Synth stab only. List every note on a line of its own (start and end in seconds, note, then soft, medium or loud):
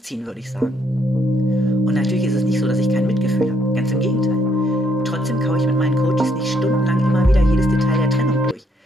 0.62 0.77 C4 medium
0.62 0.77 D#4 medium
0.62 0.77 A#4 medium
3.41 3.56 C4 medium
3.41 3.56 D#4 medium
3.41 3.56 A#4 medium
6.20 6.36 C4 medium
6.20 6.36 D#4 medium
6.20 6.36 A#4 medium